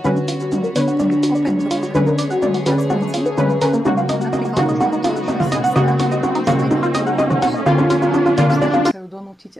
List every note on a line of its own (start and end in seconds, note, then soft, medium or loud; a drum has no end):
0.00 1.91 F#4 medium
0.00 riser medium
0.04 0.73 D3 medium
0.04 3.82 D3 medium
0.04 3.82 B3 medium
0.04 0.73 C#4 medium
0.04 0.10 F#4 loud
0.04 0.33 F#4 loud
0.04 0.73 B4 loud
0.04 3.82 C#5 medium
0.04 mid tom medium
0.04 shaker soft
0.16 0.20 D4 medium
0.16 shaker soft
0.28 0.34 F4 loud
0.28 open hi-hat loud
0.28 shaker medium
0.40 0.46 F#4 medium
0.40 0.69 F#4 loud
0.40 shaker soft
0.52 0.55 D4 medium
0.52 mid tom medium
0.52 shaker soft
0.64 0.70 A#4 loud
0.64 shaker soft
0.76 1.92 D3 medium
0.76 1.85 D4 loud
0.76 1.92 B4 loud
0.76 1.92 C#5 medium
0.76 0.82 D5 loud
0.76 open hi-hat loud
0.76 shaker medium
0.88 0.94 F#5 medium
0.88 shaker soft
0.99 1.05 D5 medium
0.99 mid tom medium
0.99 shaker soft
1.12 1.20 F#4 medium
1.12 shaker soft
1.23 1.29 F#4 loud
1.23 open hi-hat loud
1.23 shaker medium
1.35 1.41 D5 medium
1.35 shaker soft
1.47 1.53 F#4 loud
1.47 mid tom medium
1.47 shaker soft
1.59 1.63 D4 medium
1.59 shaker soft
1.71 1.77 F4 loud
1.71 open hi-hat loud
1.71 shaker medium
1.83 1.89 F#4 medium
1.83 shaker soft
1.95 2.63 D3 loud
1.95 2.63 C#4 medium
1.95 1.98 D4 medium
1.95 2.23 D4 loud
1.95 3.83 G#4 medium
1.95 2.63 B4 loud
1.95 mid tom medium
1.95 shaker soft
2.07 2.13 A#4 loud
2.07 shaker soft
2.19 2.24 D5 loud
2.19 open hi-hat loud
2.19 shaker medium
2.31 2.59 F#4 medium
2.31 2.36 F#5 medium
2.31 shaker soft
2.42 2.48 D5 loud
2.42 mid tom medium
2.42 shaker soft
2.54 2.63 F#4 medium
2.54 open hi-hat medium
2.54 shaker soft
2.66 3.35 D3 medium
2.66 3.35 C#4 medium
2.66 2.72 F#4 loud
2.66 3.76 G#4 loud
2.66 3.35 B4 loud
2.66 open hi-hat loud
2.66 shaker medium
2.78 2.84 D5 medium
2.78 shaker soft
2.90 2.96 F#4 loud
2.90 mid tom medium
2.90 shaker soft
3.02 3.06 D4 medium
3.02 shaker soft
3.14 3.20 F4 medium
3.14 open hi-hat loud
3.14 shaker medium
3.26 3.29 B4 medium
3.26 shaker soft
3.38 3.59 D3 medium
3.38 3.46 A#3 medium
3.38 3.59 C#4 medium
3.38 3.59 B4 loud
3.38 mid tom medium
3.38 shaker soft
3.50 3.58 B4 medium
3.50 shaker soft
3.61 3.82 D3 medium
3.61 3.82 C#4 medium
3.61 3.65 A#4 loud
3.61 3.82 B4 medium
3.61 open hi-hat loud
3.61 shaker medium
3.73 3.79 A#3 loud
3.73 shaker soft
3.85 7.62 C#3 medium
3.85 4.54 C#3 loud
3.85 7.62 F#3 medium
3.85 4.54 A#3 medium
3.85 8.91 A#3 medium
3.85 3.89 D#4 medium
3.85 4.14 F#4 loud
3.85 7.62 F#4 medium
3.85 4.54 F#4 loud
3.85 mid tom medium
3.85 shaker soft
3.97 4.03 F4 loud
3.97 shaker soft
4.09 4.15 D#5 loud
4.09 open hi-hat loud
4.09 mid tom medium
4.09 shaker medium
4.21 4.49 F#4 medium
4.21 4.27 F#5 medium
4.21 shaker soft
4.33 4.39 D#5 loud
4.33 mid tom medium
4.33 shaker soft
4.45 4.54 F#4 medium
4.45 shaker soft
4.57 5.73 C#3 medium
4.57 5.73 A#3 medium
4.57 5.66 D#4 loud
4.57 4.63 F#4 loud
4.57 5.73 F#4 medium
4.57 mid tom medium
4.57 open hi-hat loud
4.57 mid tom medium
4.57 shaker medium
4.69 4.74 D#5 medium
4.69 shaker soft
4.80 4.86 F#4 loud
4.80 mid tom medium
4.80 shaker soft
4.92 4.96 D#4 medium
4.92 shaker soft
5.04 5.10 F4 loud
5.04 open hi-hat loud
5.04 mid tom medium
5.04 shaker medium
5.16 5.22 F#4 medium
5.16 shaker soft
5.28 5.32 D#4 medium
5.28 mid tom medium
5.28 shaker soft
5.40 5.46 F4 loud
5.40 mid tom medium
5.40 shaker soft
5.52 5.58 D#5 loud
5.52 open hi-hat loud
5.52 mid tom medium
5.52 shaker medium
5.64 5.70 F#5 medium
5.64 shaker soft
5.76 6.44 C#3 loud
5.76 6.44 A#3 medium
5.76 6.44 F#4 loud
5.76 6.04 F#4 loud
5.76 5.82 D#5 loud
5.76 mid tom medium
5.76 shaker soft
5.88 5.96 F#4 medium
5.88 shaker soft
6.00 6.05 F#4 loud
6.00 open hi-hat loud
6.00 mid tom medium
6.00 shaker medium
6.11 6.40 F#4 medium
6.11 6.17 D#5 medium
6.11 shaker soft
6.23 6.29 F#4 loud
6.23 mid tom medium
6.23 shaker soft
6.35 6.39 D#4 medium
6.35 open hi-hat medium
6.35 shaker soft
6.47 7.63 C#3 medium
6.47 7.63 A#3 medium
6.47 7.57 D#4 loud
6.47 6.53 F4 loud
6.47 7.63 F#4 loud
6.47 mid tom medium
6.47 open hi-hat loud
6.47 mid tom medium
6.47 shaker medium
6.59 6.65 F#4 medium
6.59 shaker soft
6.71 6.74 D#4 medium
6.71 mid tom medium
6.71 shaker soft
6.83 6.89 F4 loud
6.83 shaker soft
6.95 7.01 D#5 loud
6.95 open hi-hat loud
6.95 mid tom medium
6.95 shaker medium
7.07 7.13 F#5 medium
7.07 shaker soft
7.19 7.24 D#5 loud
7.19 mid tom medium
7.19 shaker soft
7.30 7.39 F#4 medium
7.30 mid tom medium
7.30 shaker soft
7.42 7.48 F#4 loud
7.42 open hi-hat medium
7.42 mid tom medium
7.42 shaker medium
7.54 7.60 D#5 medium
7.54 shaker soft
7.66 8.91 D3 medium
7.66 8.35 D3 loud
7.66 8.91 F3 medium
7.66 8.35 A#3 medium
7.66 7.72 F4 loud
7.66 7.95 F4 loud
7.66 8.35 F4 loud
7.66 8.91 F4 medium
7.66 mid tom loud
7.66 shaker soft
7.78 7.82 D4 medium
7.78 mid tom medium
7.78 shaker soft
7.90 7.96 F4 loud
7.90 open hi-hat loud
7.90 mid tom medium
7.90 shaker medium
8.02 8.30 F4 medium
8.02 8.08 F4 medium
8.02 mid tom medium
8.02 shaker soft
8.14 8.17 D4 medium
8.14 mid tom medium
8.14 shaker soft
8.26 8.32 F4 loud
8.26 mid tom medium
8.26 shaker soft
8.37 8.91 D3 medium
8.37 8.91 A#3 medium
8.37 8.91 D4 loud
8.37 8.91 F4 loud
8.37 8.44 D5 loud
8.37 mid tom medium
8.37 open hi-hat loud
8.37 mid tom loud
8.37 shaker medium
8.50 8.55 F5 medium
8.50 mid tom medium
8.50 shaker soft
8.61 8.67 D5 loud
8.61 mid tom medium
8.61 shaker soft
8.73 8.82 F4 medium
8.73 mid tom medium
8.73 shaker soft
8.85 8.91 F4 loud
8.85 open hi-hat loud
8.85 mid tom medium
8.85 shaker medium